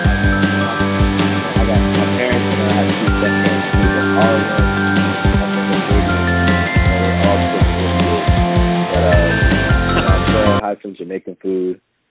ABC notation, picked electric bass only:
X:1
M:4/4
L:1/16
Q:1/4=158
K:Gmix
V:1 name="Picked electric bass" clef=bass
G,,8 G,,8 | G,,8 G,,8 | G,,6- G,, G,, G,,8 | G,,6- G,, G,, G,6 F,,2 |
F,,6- F,, F,, F,,8 | F,,6- F,, F,, F,6 E,,2 | A,,,3 G,,,3 F,,,4 F,,,4 G,,2 |]